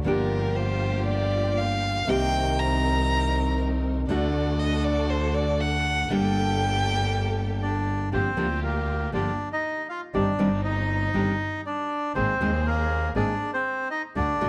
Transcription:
0.04 G1 D3 F3 A#3 D4 F4 G4 A#4
0.56 C5
1.06 D5
1.58 F5
2.07 C2 C3 D#3 A#3 C4 D#4 G4 A#4 G5
2.59 A#5
4.08 D2 D3 A3 D4 F#4 A4 D5
4.59 D#5
4.85 D5
5.10 C5
5.34 D5
5.60 F#5
6.10 G1 D3 G3 A#3 D4 G4 A4 G5
7.62 D4 D5
8.12 G1 D3 F3 A#3 C4 D4 F4 G4 C5
8.37 D2 D3 F3 A#3 D4 F4 G4
8.63 A#3 A#4
9.12 G1 D3 F3 A#3 D4 F4 G4 D5
9.52 D#4 D#5
9.89 F4 F5
10.14 G1 D#3 G3 C4 D4 D#4 G4 D5
10.39 G1 D#3 G3 C4 D4 D#4 G4
10.64 D#4 D#5
11.14 G1 D#3 G3 C4 D4 D#4 G4
11.66 D4 D5
12.15 G#1 D#3 G#3 A#3 C4 G#4 C5
12.40 D#2 D#3 G#3 A#3 C4 G#4
12.66 A#3 A#4
13.15 G#1 D#3 G#3 A#3 C4 D4 G#4 D5
13.53 C4 C5
13.91 D#4 D#5
14.15 D2 D3 A3 D4 F#4 D5
14.40 A1 D3 A3 D4 F#4

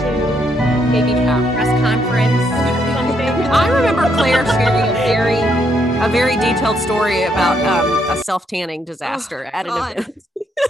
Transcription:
Already playing: A2 F#3 A3 D4 F#4 D5
0.10 D2 A3 D4 D5
0.36 A3 F#4
0.58 B1 B2 B3 D#4 F#4 D#5 F#5 B5
0.84 B3 F#4
1.08 B1
1.30 B3 F#4 F#5
1.55 B1 D#4 F#5 B5
1.81 B3 F#4
2.03 B1 F#3 B4 B5
2.29 B3 F#4
2.51 E2 G#3 B4 E5 G#5 B5
2.77 B3 G#4
2.99 E2 B3 A4 A5
3.22 B3 G#4 G#5
3.35 F#4 F#5
3.46 E2 C#3 C#4 E4 G#4 C#5 E5 G#5
3.74 C#4 G#4
3.94 E2 G#3 E4 E5
3.99 E5
4.22 C#4 G#4
4.43 A1 A3 F#4 C#5 F#5 A5
4.70 C#4 E4
4.93 A1
5.16 C#4 E4 G#4 G#5
5.40 E2 B2 B3 E4 E5 B5
5.66 B3 E4
5.87 E2 G#3 G#4 G#5
6.16 B3 E4
6.37 D2 A2 F#3 D4 F#4 A4 F#5 A5
6.62 D2 D3
6.85 D2 D3 A3
7.09 D2 D3
7.33 D2 A2 F#3 B3 D4 D5 F#5 A5 D6
7.60 D2 D3
7.81 D2 D3 A3
8.08 D2 D3

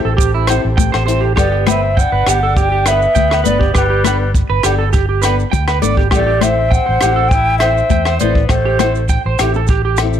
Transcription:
Already playing: C4 G4 A4
0.05 A1 A4
0.17 G4, kick, muted conga, maracas
0.34 E4
0.47 C4 E4 A4 C5, cross-stick, closed hi-hat, low agogo, maracas
0.65 A1
0.77 G5, kick, high conga, maracas
0.92 A1 C5, cross-stick, low agogo
1.06 C4 E4 A4 C5, closed hi-hat, muted conga, maracas
1.21 G4
1.35 G1 G3 B3 D4 G4 A4 D5, kick, cross-stick, muted conga, low agogo, maracas
1.40 B3
1.52 G4
1.66 B3 A4 B4 E5, cross-stick, closed hi-hat, high conga, low agogo, maracas
1.71 C4
1.97 F#5 G5, kick, maracas
2.01 D4
2.12 G1 B4
2.27 G1 B3 D4 G4, muted steel-string acoustic guitar stroke, cross-stick, closed hi-hat, low agogo, maracas
2.43 A4
2.57 G4 G5, kick, muted conga, maracas
2.61 D4
2.72 G4
2.86 B3 D4 A4 B4 E5, cross-stick, closed hi-hat, muted conga, low agogo, maracas
2.91 B3
3.02 maracas
3.15 D2 G5, kick, high conga, maracas
3.30 B4, cross-stick, low agogo
3.44 G1 B3 D4 A4 B4 D5, closed hi-hat, muted conga, high conga, maracas
3.50 B3
3.59 G4, kick
3.74 G1 G4 B4, kick, cross-stick, maracas
3.78 G3, low agogo
3.90 G4
4.04 B3 D4 A4 B4, cross-stick, closed hi-hat, high conga, low agogo, maracas
4.35 kick, maracas
4.50 G1 B4
4.63 G1 D4 G4 A4, cross-stick, closed hi-hat, low agogo, maracas
4.67 B3
4.79 A4
4.93 G4, kick, muted conga, maracas
5.09 G4
5.22 A4 B4, cross-stick, closed hi-hat, muted conga, low agogo, maracas
5.26 B3 D4
5.39 maracas
5.52 D2 G5, kick, high conga, maracas
5.68 B4, cross-stick, low agogo
5.82 G#1 B3 D4 A4 D5, closed hi-hat, muted conga, high conga, maracas
5.97 G4, kick
6.11 A1 G3 C4 E4 G4 A4, kick, cross-stick, low agogo, maracas
6.15 A3 D5
6.27 G4
6.41 E4 A4 C5 E5, cross-stick, closed hi-hat, high conga, low agogo, maracas
6.45 C4
6.71 C4 F#5 G5, kick, maracas
6.86 A1 C5
7.01 A1 E4 G4 A4, cross-stick, closed hi-hat, low agogo, maracas
7.05 C4
7.16 A4
7.29 G5, muted clean electric guitar stroke, kick, muted conga, maracas
7.34 E4
7.58 C5 E5, cross-stick, closed hi-hat, muted conga, low agogo
7.62 C4 E4 A4
7.77 maracas
7.90 E2 G5, kick, high conga, maracas
8.05 C5, cross-stick, low agogo
8.19 A1 B3 E4 A4 C5 D5, closed hi-hat, muted conga, high conga, maracas
8.24 C4
8.35 kick
8.48 A1 A3 C5, muted clean electric guitar stroke, kick, cross-stick, muted conga, low agogo, maracas
8.65 G4
8.79 A4 C5, cross-stick, closed hi-hat, high conga, low agogo, maracas
8.83 C4 E4
8.95 maracas
9.09 G5, kick, maracas
9.25 A1 C5
9.39 A1 C4 E4 G4 A4, cross-stick, closed hi-hat, low agogo, maracas
9.54 A4, maracas
9.67 G4, kick, muted conga, maracas
9.85 G4
9.97 muted clean electric guitar stroke, cross-stick, closed hi-hat, muted conga, low agogo, maracas
10.01 C4 E4 A4
10.13 maracas

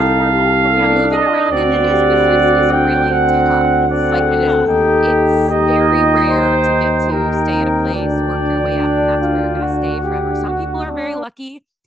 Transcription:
Already playing: C2 D#4 A4 F5 A5
0.32 G4
0.71 D4 A4
1.12 D#5
1.50 D2 C4 F#4 D5 F#5
1.90 G4
2.30 F#4
2.71 D4 G5
3.08 C4 F#5
3.88 C4 A4 D5 F#5
4.67 D#2 D#4 G4 G5
5.49 D#4 G4 D#5 G5
5.90 F4
6.29 D#4 C5
7.10 D#4 G4 A#4 G5
7.53 C4
7.94 D2 D4 D5 G5
8.80 D4
9.21 F4
9.62 F#4 F#5
10.04 G4
10.46 F#4
10.87 D4

